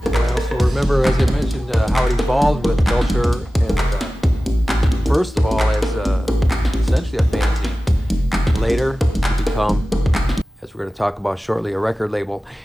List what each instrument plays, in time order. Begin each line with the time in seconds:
0.06 fm bass A1, cross-stick, closed hi-hat, high bongo
0.14 cross-stick, clap
0.29 closed hi-hat
0.37 cross-stick, closed hi-hat
0.51 cross-stick
0.60 fm bass F1, kick, closed hi-hat, crash
0.83 fm bass F1, closed hi-hat
1.05 fm bass F1, clap
1.19 kick, snare
1.28 fm bass F1, closed hi-hat
1.42 fm bass A1, closed hi-hat
1.51 closed hi-hat
1.73 kick, closed hi-hat, high bongo
1.88 fm bass F1, closed hi-hat
1.96 clap
2.11 closed hi-hat
2.19 snare, closed hi-hat, high bongo
2.42 fm bass F1, closed hi-hat
2.64 fm bass F1, closed hi-hat, high bongo
2.78 kick
2.87 fm bass F1, clap
3.01 snare
3.10 fm bass F1, closed hi-hat
3.24 fm bass A1, kick, closed hi-hat
3.33 closed hi-hat
3.55 kick, closed hi-hat
3.69 fm bass F1, closed hi-hat, high bongo
3.78 clap
3.92 closed hi-hat
4.01 snare, closed hi-hat
4.23 fm bass A1, kick, closed hi-hat
4.46 fm bass A1, closed hi-hat
4.69 fm bass A1, clap
4.83 kick, snare
4.92 fm bass A1, closed hi-hat
5.06 fm bass C2, closed hi-hat
5.14 closed hi-hat
5.37 kick, closed hi-hat, high bongo
5.51 fm bass A1, closed hi-hat
5.60 clap
5.74 closed hi-hat
5.82 snare, closed hi-hat, high bongo
6.05 fm bass A1, closed hi-hat
6.28 fm bass A1, closed hi-hat, high bongo
6.42 kick
6.51 fm bass A1, clap
6.65 snare
6.74 fm bass A1, closed hi-hat
6.88 fm bass C2, kick, closed hi-hat
6.96 closed hi-hat
7.19 kick, closed hi-hat
7.33 fm bass A1, closed hi-hat, high bongo
7.42 clap
7.56 closed hi-hat
7.65 snare, closed hi-hat
7.87 fm bass F1, kick, closed hi-hat
8.10 fm bass F1, closed hi-hat
8.33 fm bass F1, clap
8.47 kick, snare
8.56 fm bass F1, closed hi-hat
8.70 fm bass A1, closed hi-hat
8.78 closed hi-hat
9.01 kick, closed hi-hat, high bongo
9.15 fm bass F1, closed hi-hat
9.24 clap
9.38 closed hi-hat
9.47 snare, closed hi-hat, high bongo
9.69 fm bass F1, closed hi-hat
9.92 fm bass F1, closed hi-hat, high bongo
10.06 kick
10.15 fm bass F1, clap
10.29 snare
10.37 fm bass F1, closed hi-hat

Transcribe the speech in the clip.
Well, I also remember, as I mentioned, uh, how it evolved with Gulcher, and uh, first of all, as uh, essentially a fanzine. Later, to become, as we're going to talk about shortly, a record label.